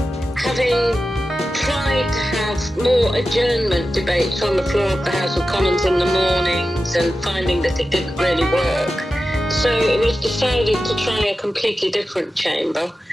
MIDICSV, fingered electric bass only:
0, 0, Header, 1, 2, 480
1, 0, Start_track
1, 0, Tempo, 467290
1, 1908, Time_signature, 4, 2, 24, 8
1, 11566, End_track
2, 0, Start_track
2, 0, Title_t, "Fingered electric bass"
2, 0, Program_c, 0, 33
2, 0, Note_on_c, 0, 39, 101
2, 297, Note_off_c, 0, 39, 0
2, 361, Note_on_c, 0, 37, 78
2, 458, Note_off_c, 0, 37, 0
2, 475, Note_on_c, 0, 36, 93
2, 675, Note_off_c, 0, 36, 0
2, 712, Note_on_c, 0, 34, 77
2, 913, Note_off_c, 0, 34, 0
2, 957, Note_on_c, 0, 34, 81
2, 1191, Note_on_c, 0, 51, 88
2, 1206, Note_off_c, 0, 34, 0
2, 1494, Note_off_c, 0, 51, 0
2, 1670, Note_on_c, 0, 39, 78
2, 1771, Note_off_c, 0, 39, 0
2, 1792, Note_on_c, 0, 31, 86
2, 1892, Note_off_c, 0, 31, 0
2, 1909, Note_on_c, 0, 32, 96
2, 2212, Note_off_c, 0, 32, 0
2, 2270, Note_on_c, 0, 36, 91
2, 2573, Note_off_c, 0, 36, 0
2, 2634, Note_on_c, 0, 39, 84
2, 2834, Note_off_c, 0, 39, 0
2, 2874, Note_on_c, 0, 39, 77
2, 3109, Note_off_c, 0, 39, 0
2, 3109, Note_on_c, 0, 44, 80
2, 3311, Note_off_c, 0, 44, 0
2, 3359, Note_on_c, 0, 34, 85
2, 3557, Note_off_c, 0, 34, 0
2, 3600, Note_on_c, 0, 36, 78
2, 3797, Note_off_c, 0, 36, 0
2, 3829, Note_on_c, 0, 37, 94
2, 4132, Note_off_c, 0, 37, 0
2, 4203, Note_on_c, 0, 36, 82
2, 4500, Note_off_c, 0, 36, 0
2, 4557, Note_on_c, 0, 34, 85
2, 4756, Note_off_c, 0, 34, 0
2, 4795, Note_on_c, 0, 32, 85
2, 4995, Note_off_c, 0, 32, 0
2, 5027, Note_on_c, 0, 49, 86
2, 5231, Note_off_c, 0, 49, 0
2, 5282, Note_on_c, 0, 49, 99
2, 5514, Note_on_c, 0, 32, 78
2, 5530, Note_off_c, 0, 49, 0
2, 5715, Note_off_c, 0, 32, 0
2, 5748, Note_on_c, 0, 34, 94
2, 6053, Note_off_c, 0, 34, 0
2, 6121, Note_on_c, 0, 36, 83
2, 6421, Note_off_c, 0, 36, 0
2, 6472, Note_on_c, 0, 38, 85
2, 6674, Note_off_c, 0, 38, 0
2, 6711, Note_on_c, 0, 41, 82
2, 6914, Note_off_c, 0, 41, 0
2, 6946, Note_on_c, 0, 46, 92
2, 7151, Note_off_c, 0, 46, 0
2, 7185, Note_on_c, 0, 36, 92
2, 7391, Note_off_c, 0, 36, 0
2, 7431, Note_on_c, 0, 38, 85
2, 7634, Note_off_c, 0, 38, 0
2, 7673, Note_on_c, 0, 39, 98
2, 7977, Note_off_c, 0, 39, 0
2, 8026, Note_on_c, 0, 37, 88
2, 8333, Note_off_c, 0, 37, 0
2, 8379, Note_on_c, 0, 36, 81
2, 8588, Note_off_c, 0, 36, 0
2, 8639, Note_on_c, 0, 34, 81
2, 8872, Note_on_c, 0, 51, 84
2, 8887, Note_off_c, 0, 34, 0
2, 9177, Note_off_c, 0, 51, 0
2, 9359, Note_on_c, 0, 39, 74
2, 9458, Note_off_c, 0, 39, 0
2, 9472, Note_on_c, 0, 31, 83
2, 9574, Note_off_c, 0, 31, 0
2, 9597, Note_on_c, 0, 32, 99
2, 9900, Note_off_c, 0, 32, 0
2, 9953, Note_on_c, 0, 34, 88
2, 10258, Note_off_c, 0, 34, 0
2, 10318, Note_on_c, 0, 36, 85
2, 10520, Note_off_c, 0, 36, 0
2, 10555, Note_on_c, 0, 32, 85
2, 10656, Note_off_c, 0, 32, 0
2, 10664, Note_on_c, 0, 44, 93
2, 10770, Note_off_c, 0, 44, 0
2, 10793, Note_on_c, 0, 32, 72
2, 10895, Note_off_c, 0, 32, 0
2, 10915, Note_on_c, 0, 34, 75
2, 11118, Note_off_c, 0, 34, 0
2, 11150, Note_on_c, 0, 32, 76
2, 11275, Note_off_c, 0, 32, 0
2, 11275, Note_on_c, 0, 30, 83
2, 11478, Note_off_c, 0, 30, 0
2, 11516, Note_on_c, 0, 32, 90
2, 11566, Note_off_c, 0, 32, 0
2, 11566, End_track
0, 0, End_of_file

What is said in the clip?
having tried to have more adjournment debates on the floor of the House of Commons in the mornings and finding that it didn't really work. So it was decided to try a completely different chamber